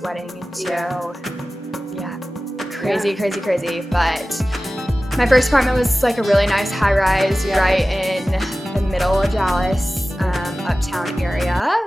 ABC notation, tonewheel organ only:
X:1
M:4/4
L:1/16
Q:"Swing 16ths" 1/4=124
K:Am
V:1 name="Tonewheel organ"
z16 | z16 | [CEAe]3 [CEAd] z [CEAe]3 [CEA^f] z2 [CEAe] [CEAf]4 | [CEAe]3 [CEAd] z [CEAe]3 [CEA^f] z2 [CEAe] [CEAf]4 |
[B,EGd]3 [B,EGB] z [B,EGd]3 [B,EGe] z2 [B,EGd] [B,EGe]4 | [B,EGd]3 [B,EGB] z [B,EGd]3 [B,EGe] z3 [B,EGd]3 [B,EGd] |]